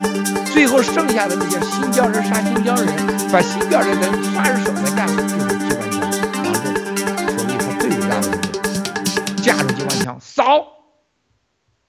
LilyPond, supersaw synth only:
\new Staff \with { instrumentName = "Supersaw synth" } { \time 4/4 \key c \minor \tempo 4 = 143 d''16 g'16 g'16 g'16 c''16 g'16 g'16 bes'16 g'16 g'16 g'16 g'16 g'16 g'16 g'16 g'16 | g'16 g16 g16 g16 f'16 g16 g16 d'16 g16 g16 d'16 g16 g16 d'16 g16 g16 | bes'16 d'16 d'16 d'16 g'16 d'16 d'16 g'16 d'16 d'16 g'16 d'16 d'16 f'16 d'16 d'16 | bes'16 d'16 d'16 d'16 g'16 d'16 d'16 g'16 d'16 d'16 g'16 d'16 d'16 f'16 d'16 d'16 |
g'16 g16 g16 g16 f'16 g16 g16 d'16 g16 g16 d'16 g16 g16 c'16 g16 g16 | g'16 g16 g16 g16 f'16 g16 g16 d'16 g16 g16 d'16 g16 g16 d'16 g16 g16 | }